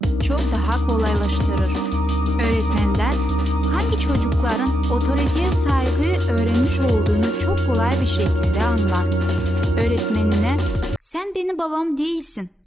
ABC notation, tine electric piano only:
X:1
M:4/4
L:1/8
Q:1/4=175
K:Cm
V:1 name="Tine electric piano"
[G,CDEB]4- [G,CDEB] [G,CDEB] z2 | [G,CDEB]4- [G,CDEB] [G,CDEB] z2 | [G,CDEB]4- [G,CDEB] [G,CDEB] z2 | [G,CDEB]4- [G,CDEB] [G,CDEB] z2 |
[_DEF_GB]4- [DEFGB] [_G,DEFB] z2 | [_DEF_GB]4- [DEFGB] [_G,DEFB] z2 | [_DEF_GB]4- [DEFGB] [_G,DEFB] z2 | [_DEF_GB]4- [DEFGB] z3 |]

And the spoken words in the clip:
çok daha kolaylaştırır. Öğretmenler hangi çocukların otoriteye saygıyı öğrenmiş olduğunu çok kolay bir şekilde anlar. Öğretmenine sen benim babam değilsin